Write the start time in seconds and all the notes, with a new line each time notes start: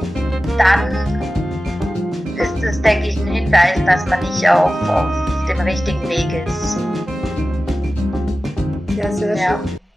Already playing: G#3 D#4 G4
0.01 F2 F3, snare
0.15 C#2 D#3 F3 C4 D#4 G4 C5, closed hi-hat, claves, shekere
0.30 C4 D#4 G4 C5, closed hi-hat, high conga
0.44 C#2 F3 A#3 A#4, kick, snare, closed hi-hat, high conga, shekere
0.62 snare, claves
0.75 F3 G3 C4 D#4 G4 G#4, closed hi-hat, high conga, shekere
0.79 G#3
0.91 C#2 G#3 G#4, snare, closed hi-hat, high conga
1.05 G#3 F4, kick, snare, closed hi-hat, low conga, shekere
1.10 F3
1.20 C4 D#4 F4 G4, snare, closed hi-hat, high conga, claves
1.35 F2 D#3 G#3 C4 D#4 G4, kick, closed hi-hat, low conga, shekere
1.51 snare, closed hi-hat, high conga
1.65 F3, kick, snare, closed hi-hat, claves, shekere
1.80 G3 G#3 D#4 G4, muted clean electric guitar stroke, kick, snare, closed hi-hat, high conga
1.95 F3, closed hi-hat, shekere
2.11 D#3, snare, closed hi-hat
2.24 G#3 C4 D#4 G4, open hi-hat, high conga, claves, shekere
2.40 F2 F3 G#3 D#4 F4, kick, snare
2.55 C#2 D#3 F3 C4 D#4 G4, closed hi-hat, claves, shekere
2.70 C4 D#4 G4, closed hi-hat, high conga
2.84 C#2 F3 C4 D#4 F4 G4, kick, snare, closed hi-hat, high conga, shekere
3.02 snare, closed hi-hat, claves
3.14 F3 G3 C4 D#4 G4, closed hi-hat, high conga, shekere
3.30 C#2 C4 D#4 F4 G4
3.45 G#3, kick, closed hi-hat, low conga, shekere
3.61 snare, claves
3.74 F2 D#3 F3 G#3 C4 D#4 F4 G4, kick, closed hi-hat, low conga, shekere
3.91 G#3 G#4, high conga
4.06 F3 C4 C5, kick, snare, closed hi-hat, claves, shekere
4.20 G3 G#3 C4 D#4 G4, kick, snare, high conga
4.35 F3, closed hi-hat, shekere
4.51 D#3 C4 C5, snare, closed hi-hat
4.65 G#3 C4 D#4 G4 D#5, open hi-hat, high conga, claves, shekere
4.81 G#2 F3, snare
4.96 C#2 D#3 F3 C4 D#4 G4, closed hi-hat, claves, shekere
5.13 C4 D#4 G4, closed hi-hat
5.26 C#2 F3, kick, snare, closed hi-hat, high conga, shekere
5.41 snare, claves
5.53 F3 G3 C4 C5, shekere
5.58 C4 D#4 G4, closed hi-hat, high conga
5.71 C#2, closed hi-hat, high conga
5.86 G#3, kick, closed hi-hat, low conga, shekere
6.02 C4 D#4 F4 G4, snare, closed hi-hat, claves
6.15 F2 D#3 F3 G#3 D#4 F4 G4, muted clean electric guitar stroke, kick, closed hi-hat, low conga, shekere
6.33 closed hi-hat, high conga
6.46 F3 G#3 G#4, kick, snare, closed hi-hat, low conga, claves, shekere
6.62 G#3 C4 D#4 G4, kick, snare, closed hi-hat, high conga
6.76 F3, snare, closed hi-hat, shekere
6.93 D#3, snare, closed hi-hat
7.06 G#3 C4 D#4 G4 C5, open hi-hat, high conga, claves, shekere
7.23 F2 F3 G#3 D#4 G4, kick, snare
7.36 C#2 D#3 F3 C4 D#4 G4, closed hi-hat, claves, shekere
7.53 C4 D#4 G4, closed hi-hat
7.67 C#2 F3 C4 D#4 F4 G4, kick, snare, closed hi-hat, high conga, shekere
7.84 snare, closed hi-hat, high conga, claves
7.96 F3 G3 C4 D#4 G4, closed hi-hat, shekere
8.13 C#2 C4 D#4 F4 G4, snare, high conga
8.27 G#3, kick, closed hi-hat, shekere
8.44 snare, low conga, claves
8.56 F2 D#3 G#3 C4 D#4 G4, kick, closed hi-hat, low conga, shekere
8.73 high conga
8.88 G3, kick, snare, closed hi-hat, claves, shekere
9.03 G3 G#3 C4 D#4 G4 G#4, kick, snare, high conga
9.17 F3, closed hi-hat, shekere
9.34 D#3, snare, closed hi-hat
9.47 G#3 C4 D#4 G4 A#4, open hi-hat, high conga, claves, shekere
9.63 F2 F3, snare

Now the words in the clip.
dann ist es, denke ich, ein Hinweis, dass man nicht auf, auf dem richtigen Weg ist. Mhm. Ja, sehr Ja. schön.